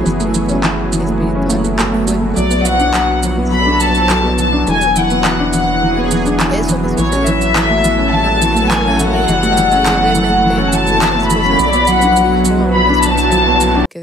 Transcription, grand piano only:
X:1
M:4/4
L:1/16
Q:1/4=104
K:Bdor
V:1 name="Grand piano" clef=bass
E, A, E, C E, z E, A, E, C A, A, A, A, A, A, | F, B, F, D F, z F, B, F, D F, z F, B, F, D | E, z E, B, E, D E, z E, B, E, D E, z E, B, | E, C E, z E, A, E, C E, z E, A, E, C E, z |
E, A, E, C E, z E, A, E, C E, z E, A, E, C | F, B, F, D F, z F, B, F, D F, z F, B, F, D |]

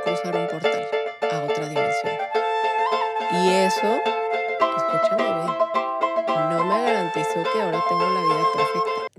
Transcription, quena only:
X:1
M:4/4
L:1/16
Q:1/4=106
K:F
V:1 name="Quena"
d2 z8 z2 f2 a g | a4 c' a a8 f2 | e4 e4 z4 e2 a g | a4 c' a c'8 c'2 |]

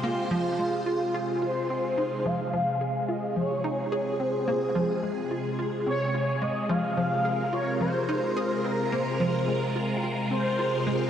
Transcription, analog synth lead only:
X:1
M:4/4
L:1/8
Q:1/4=108
K:Fm
V:1 name="Analog synth lead"
F4- F c3 | f3 e d3 c- | c2 z3 d2 e | f3 d c3 B |
c3 z2 c3 |]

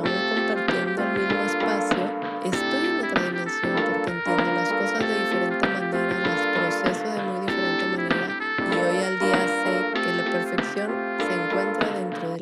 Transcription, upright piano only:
X:1
M:4/4
L:1/16
Q:"Swing 16ths" 1/4=97
K:Gdor
V:1 name="Upright piano"
[A,CFG]2 [A,CFG]4 [A,CFG]2 [G,,B,DFA]2 [G,,B,DFA]6 | [C,A,DEG]6 z [C,A,DEG] [G,,B,DFA]2 z [G,,B,DFB]3 [G,,B,DFA]2 | [A,CFG]2 [A,CFG]4 [A,CFG]2 [G,,B,DFA]2 [G,,B,DFA]6 | [C,A,DEG]6 z [C,A,DEG] [G,,B,DFA]2 z [G,,B,DFB]3 [G,,B,DFA]2 |
[A,CFG]2 [A,CFG]4 [A,CFG]2 [G,,B,DFA]2 [G,,B,DFA]6 |]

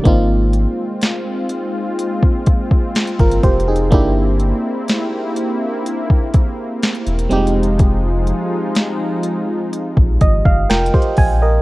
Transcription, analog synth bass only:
X:1
M:4/4
L:1/16
Q:1/4=62
K:Fdor
V:1 name="Analog synth bass" clef=bass
A,,,3 z8 z2 G,,, F,,,2 | G,,,3 z8 z2 =E,,, F,,,2- | F,,,3 z6 B,,, A,,, G,,, F,,, z B,,,2 |]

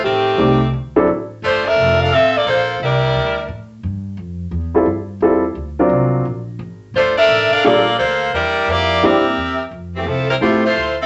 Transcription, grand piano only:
X:1
M:4/4
L:1/8
Q:"Swing" 1/4=174
K:Cmix
V:1 name="Grand piano"
z2 [G,A,C_EG] z2 [^F,CD=EA] z2 | z8 | z8 | z3 [G,CEFA] z2 [G,CEFA] z |
z [^F,CD^E^A]3 z4 | z4 [G,B,DFA] z3 | z4 [B,CDEG] z3 | [K:F] z4 [A,CEFG] z3 |]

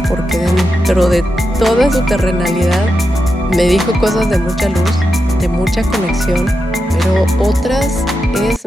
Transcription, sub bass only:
X:1
M:4/4
L:1/16
Q:"Swing 16ths" 1/4=112
K:Edor
V:1 name="Sub bass" clef=bass
E,,, z2 E,,3 B,,,2 z E,,, z3 E,,,2 z | E,,, z2 E,,3 B,,,2 z E,,, z3 E,,,2 z | E,,, z2 E,,3 B,,,2 z E,,, z3 E,,,2 z | E,,, z2 E,,3 B,,,2 z E,,, z3 E,,,2 z |]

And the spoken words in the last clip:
porque dentro de toda su terrenalidad me dijo cosas de mucha luz, de mucha conexión, pero otras es,